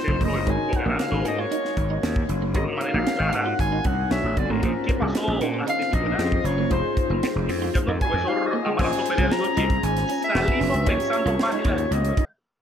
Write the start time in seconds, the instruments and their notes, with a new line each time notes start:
Already playing: tine electric piano D#4 F4 G#4 C5, soprano saxophone C5
0.08 slap bass F#1, kick
0.21 slap bass F1, clean electric guitar A#3, soprano saxophone D#5, kick, open hi-hat
0.34 slap bass F#1, clean electric guitar G#3
0.45 slap bass G#1, clean electric guitar G#3, tine electric piano D#4 F#4 A#4 C#5, kick, closed hi-hat
0.50 soprano saxophone G#5
0.73 soprano saxophone F#5, muted clean electric guitar stroke, kick, closed hi-hat
0.86 slap bass A#1, clean electric guitar A#3
0.99 soprano saxophone F5, muted clean electric guitar stroke, snare, closed hi-hat
1.11 slap bass G#1
1.25 slap bass G#2, clean electric guitar C#4, soprano saxophone D#5, closed hi-hat
1.38 clean electric guitar F4, soprano saxophone C#5
1.51 clean electric guitar D#4, closed hi-hat
1.65 snare
1.77 slap bass G#1, muted clean electric guitar stroke, kick, closed hi-hat
1.90 clean electric guitar D#4
2.03 slap bass D#2, clean electric guitar C#4, snare, closed hi-hat
2.16 kick
2.29 slap bass F#1, muted clean electric guitar stroke, closed hi-hat
2.42 clean electric guitar A#3
2.54 slap bass G#1, clean electric guitar G#3, tine electric piano D#4 F#4 A#4 C#5, soprano saxophone D#5, kick, closed hi-hat
2.75 soprano saxophone E5
2.81 soprano saxophone F5, muted clean electric guitar stroke, closed hi-hat
2.94 slap bass A#1, clean electric guitar A#3
3.07 clean electric guitar C#4, snare, closed hi-hat
3.20 slap bass G#1
3.33 slap bass G#2, soprano saxophone F#5, muted clean electric guitar stroke, closed hi-hat
3.46 clean electric guitar F4
3.59 slap bass G#1, soprano saxophone G#5, muted clean electric guitar stroke, kick, closed hi-hat
3.72 clean electric guitar D#4
3.84 slap bass C2, clean electric guitar C#4, soprano saxophone F#5, kick, closed hi-hat
4.11 slap bass B1, tine electric piano D4 F#4 A4 C#5, soprano saxophone E5, muted clean electric guitar stroke, snare, closed hi-hat
4.24 slap bass A1
4.37 slap bass F#1, clean electric guitar B3, soprano saxophone D5, kick, closed hi-hat
4.49 slap bass G#1, clean electric guitar A3, soprano saxophone A#4
4.62 slap bass A#1, clean electric guitar A#3, tine electric piano C#4 F4 G#4 C5, kick, closed hi-hat
4.89 muted clean electric guitar stroke, kick, closed hi-hat
5.02 slap bass C2, clean electric guitar C#4
5.15 muted clean electric guitar stroke, snare, closed hi-hat
5.28 slap bass A#1
5.41 slap bass A#2, clean electric guitar D#4, closed hi-hat
5.54 clean electric guitar F4
5.67 clean electric guitar D#4, soprano saxophone F5, closed hi-hat
5.81 snare
5.93 slap bass A#1, soprano saxophone D#5, muted clean electric guitar stroke, kick, closed hi-hat
6.06 clean electric guitar D#4
6.18 slap bass F2, tine electric piano C#4 F4 G#4 C5, clean electric guitar C#4, snare, closed hi-hat
6.32 kick
6.44 slap bass F#1, soprano saxophone C#5, muted clean electric guitar stroke, closed hi-hat
6.58 clean electric guitar A#3
6.70 slap bass F1, clean electric guitar G#3, tine electric piano D#4 F4 G#4 C5, soprano saxophone C5, kick, closed hi-hat
6.97 soprano saxophone C5, muted clean electric guitar stroke, kick, closed hi-hat
7.10 slap bass F#1, clean electric guitar A#3
7.23 clean electric guitar C4, snare, closed hi-hat
7.36 slap bass F1
7.49 slap bass F2, muted clean electric guitar stroke, open hi-hat
7.62 clean electric guitar F4
7.75 muted clean electric guitar stroke, kick, closed hi-hat
7.88 slap bass F2, clean electric guitar D#4
8.01 clean electric guitar C4, soprano saxophone G#5, kick, closed hi-hat
8.14 slap bass F2
8.27 tine electric piano D#4 F4 G#4 C5, soprano saxophone F5, muted clean electric guitar stroke
8.46 soprano saxophone D#5
8.53 clean electric guitar A#3
8.66 clean electric guitar G#3
8.79 slap bass A#1, clean electric guitar A#3, tine electric piano C#4 F4 G#4 C5, soprano saxophone G#5, kick, crash
8.93 closed hi-hat
9.05 muted clean electric guitar stroke, closed hi-hat
9.18 slap bass C2, clean electric guitar C#4, kick, closed hi-hat
9.31 soprano saxophone A#5, muted clean electric guitar stroke, snare
9.44 clean electric guitar C#4, closed hi-hat
9.57 slap bass C2, clean electric guitar D#4, closed hi-hat
9.70 kick, closed hi-hat
9.83 slap bass G#1, soprano saxophone G#5, closed hi-hat
9.97 snare, closed hi-hat
10.09 clean electric guitar C#4, closed hi-hat
10.22 soprano saxophone E5, closed hi-hat
10.35 slap bass E1, tine electric piano D4 F#4 G#4 B4, muted clean electric guitar stroke, snare
10.48 clean electric guitar B3, kick, closed hi-hat
10.60 slap bass F#1, clean electric guitar C#4, snare, open hi-hat
10.74 slap bass C#2, closed hi-hat
10.85 slap bass D#2, tine electric piano C#4 F4 G4 C#5, clean electric guitar D#4, kick, closed hi-hat
10.89 soprano saxophone C#5
11.00 closed hi-hat
11.13 muted clean electric guitar stroke, closed hi-hat
11.25 slap bass C2, clean electric guitar F4, closed hi-hat
11.39 soprano saxophone C#5, muted clean electric guitar stroke, snare
11.52 clean electric guitar D#4, closed hi-hat
11.65 slap bass D#2, clean electric guitar F4, kick, closed hi-hat
11.78 closed hi-hat
11.91 slap bass C#2, soprano saxophone D#5, closed hi-hat
12.05 closed hi-hat
12.17 clean electric guitar D#4, kick, closed hi-hat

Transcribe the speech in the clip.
templo del fútbol, ganando de una manera clara, eh, ¿qué pasó ante Millonarios? Porque escuchando al profesor Amaranto Perea dijo que salimos pensando más en la altura.